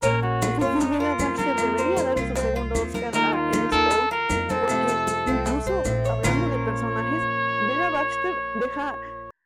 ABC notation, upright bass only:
X:1
M:4/4
L:1/8
Q:1/4=155
K:Bbm
V:1 name="Upright bass" clef=bass
B,,,3 F,,3 F,,2- | F,,3 C,,3 E,,2- | E,,3 E,,3 F,,2- | F,,3 C,,2 C,, B,,,2 |
B,,,8- | B,,,8 |]